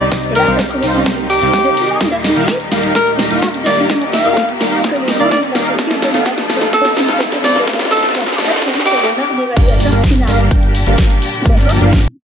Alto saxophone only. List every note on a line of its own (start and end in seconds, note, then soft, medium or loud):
0.35 0.51 A#4 medium
1.30 1.96 G4 medium
2.95 3.11 A#4 medium
3.66 3.82 D5 medium
4.13 4.49 F5 medium
5.20 5.27 D5 medium
5.31 5.39 D5 medium
6.73 6.89 A4 medium
7.44 7.60 D5 medium
7.91 8.07 A4 medium
8.86 9.09 G4 loud